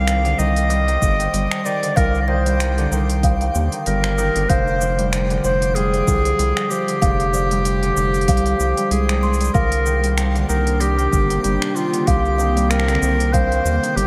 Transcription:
Already playing: C2 G3 C4 C5 F5 D6
0.07 D#3, finger snap, open hi-hat, cabasa
0.24 D3, open hi-hat, cabasa
0.38 C2 D#3 D#5, cabasa
0.56 open hi-hat, cabasa
0.70 G3 F6, open hi-hat, cabasa
0.88 D#3, open hi-hat, cabasa
1.02 G1 D3, kick, cabasa
1.19 D#3, open hi-hat, cabasa
1.33 G1 G3, open hi-hat, cabasa
1.51 finger snap, cabasa
1.65 D#3 D5, cabasa
1.83 D3, open hi-hat, cabasa
1.96 C2 D3 A#4 F5, kick, open hi-hat, cabasa
2.15 cabasa
2.22 D5
2.28 D#3 C5 D#5
2.46 G3, open hi-hat, cabasa
2.60 D#3, finger snap, open hi-hat, cabasa
2.78 D3, open hi-hat, cabasa
2.92 C2 D#3, cabasa
3.09 open hi-hat, cabasa
3.23 G3 F5, kick, open hi-hat, cabasa
3.41 D#3, open hi-hat, cabasa
3.55 D#2 D3, cabasa
3.72 D#3, open hi-hat, cabasa
3.86 G1 G3 A#4, open hi-hat, cabasa
4.04 finger snap, cabasa
4.18 D#3 F6, cabasa
4.36 G1 D3, open hi-hat, cabasa
4.49 F1 D3 C5 F5, kick, open hi-hat, cabasa
4.68 cabasa
4.81 F3, cabasa
4.99 G3, open hi-hat
5.13 F3, finger snap, open hi-hat, cabasa
5.30 D3, open hi-hat, cabasa
5.43 F1 F3 C5, cabasa
5.62 open hi-hat, cabasa
5.75 G3 G#4 F6, open hi-hat, cabasa
5.93 F3, open hi-hat, cabasa
6.07 C2 D3, kick, cabasa
6.25 F3, open hi-hat, cabasa
6.39 C2 G3, open hi-hat, cabasa
6.57 finger snap, cabasa
6.69 F3 G4, cabasa
6.88 D3, open hi-hat, cabasa
7.02 F1 D3 F5, kick, open hi-hat, cabasa
7.20 open hi-hat, cabasa
7.33 F3 D5, cabasa
7.51 G3, open hi-hat, cabasa
7.65 F3, open hi-hat, cabasa
7.83 D3, open hi-hat, cabasa
7.96 F1 F3, cabasa
8.14 open hi-hat, cabasa
8.21 open hi-hat
8.28 C2 G3 F5, kick, open hi-hat, cabasa
8.37 open hi-hat
8.46 F3, open hi-hat, cabasa
8.60 C2 G3, cabasa
8.77 G3, open hi-hat, cabasa
8.91 C2 G#3 G#4, open hi-hat, cabasa
9.09 finger snap, open hi-hat, cabasa
9.23 G#3 C6, cabasa
9.33 cabasa
9.40 G3, open hi-hat, cabasa
9.44 cabasa
9.54 C2 C3 D3 A#3 D4 A#4 C5 F5 D6, kick, cabasa
9.72 open hi-hat, cabasa
9.86 D#3, cabasa
10.03 G3, open hi-hat, cabasa
10.17 D#3, finger snap, open hi-hat, cabasa
10.35 D3, open hi-hat, cabasa
10.49 C2 D#3 A#4, cabasa
10.67 open hi-hat, cabasa
10.80 G3 G4 F6, open hi-hat, cabasa
10.98 D#3, open hi-hat, cabasa
11.12 G1 D3, kick, cabasa
11.30 D#3, open hi-hat, cabasa
11.43 G1 G3 G4, open hi-hat, cabasa
11.62 finger snap, cabasa
11.75 D#3 F4, cabasa
11.93 D3, open hi-hat, cabasa
12.06 C2 D3 C4 G4 F5, kick, open hi-hat, cabasa
12.25 cabasa
12.38 D#3 D#5, cabasa
12.56 G3, open hi-hat, cabasa
12.70 D#3 A#4, finger snap, open hi-hat, cabasa
12.80 finger snap
12.88 D3, finger snap, open hi-hat, cabasa
12.95 finger snap
13.02 C2 D#3, cabasa
13.20 open hi-hat, cabasa
13.32 G3 C5 F5, kick, open hi-hat, cabasa
13.52 D#3, open hi-hat, cabasa
13.65 D#2 D3, cabasa
13.83 D#3, open hi-hat, cabasa
13.96 G1 G3 G4, open hi-hat, cabasa

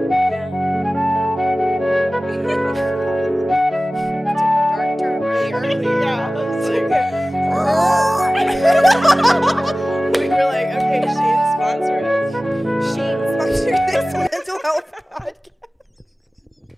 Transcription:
Already playing: A2 C#3 E3 A3 C#4
0.09 F#2 F#5
0.31 C#3 E5
0.52 F#3 F#5
0.73 A3
0.84 G#5
0.94 C#4 A5
1.16 A3
1.37 F#3 F#5
1.58 C#3 F#5
1.79 F#2 C#5
2.01 C#3
2.12 B4
2.22 F#3 C#5
2.43 A3 B4
2.64 C#4
2.76 C#5
2.86 A3
2.97 C#5
3.07 F#3
3.29 C#3
3.50 D3 F#5
3.71 F#3 E5
3.92 A3 F#5
4.14 D4
4.25 G#5
4.35 D5 A5
4.56 D4
4.77 A3 F#5
4.98 F#3 F#5
5.20 A2 C#5
5.41 C#3
5.52 B4
5.62 E3 C#5
5.84 A3 B4
6.05 C#4
6.16 C#5
6.26 A3
6.38 C#5
6.48 E3
6.69 C#3
6.90 F#2 F#5
7.11 C#3 E5
7.32 F#3 F#5
7.54 A3
7.65 G#5
7.75 C#4 A5
7.96 A3
8.18 F#3 F#5
8.39 C#3 F#5
8.60 F#2 C#5
8.81 C#3
8.93 B4
9.03 F#3 C#5
9.24 A3 B4
9.45 C#4
9.56 C#5
9.67 A3
9.78 C#5
9.88 F#3
10.10 C#3
10.31 D3 F#5
10.52 F#3 E5
10.73 A3 F#5
10.94 D4
11.06 G#5
11.16 D5 A5
11.37 D4
11.58 A3 F#5
11.79 F#3 F#5
12.01 A2 C#5
12.22 C#3
12.33 B4
12.43 E3 C#5
12.64 A3 B4
12.86 C#4
12.97 C#5
13.07 A3
13.19 C#5
13.28 E3
13.50 C#3
13.71 F#2 F#5
13.92 C#3 E5
14.13 F#3 F#5

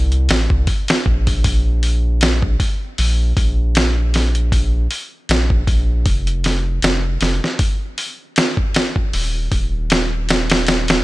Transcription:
Already playing: C2
0.12 closed hi-hat
0.29 A1, snare, open hi-hat
0.50 C2, kick
0.67 kick, open hi-hat
0.88 snare, open hi-hat
1.06 A#1, kick
1.27 kick, open hi-hat
1.44 kick, open hi-hat
1.83 open hi-hat
2.21 snare, open hi-hat
2.42 kick
2.60 kick, open hi-hat
2.98 A#1, open hi-hat
3.37 A#1, kick, open hi-hat
3.75 snare, open hi-hat
4.14 snare, open hi-hat
4.35 closed hi-hat
4.52 kick, open hi-hat
4.91 open hi-hat
5.29 A#1, snare, open hi-hat
5.50 kick
5.67 A#1, kick, open hi-hat
6.06 F1, kick, open hi-hat
6.27 closed hi-hat
6.44 snare, open hi-hat
6.82 F1, snare, open hi-hat
7.21 F1, snare, open hi-hat
7.44 snare
7.59 kick, open hi-hat
7.98 open hi-hat
8.36 snare, open hi-hat
8.57 kick
8.74 snare, open hi-hat
8.96 kick
9.13 D#1, open hi-hat
9.52 D#1, kick, open hi-hat
9.90 snare, open hi-hat
10.29 snare, open hi-hat
10.50 snare, open hi-hat
10.67 snare, open hi-hat
10.88 snare, open hi-hat

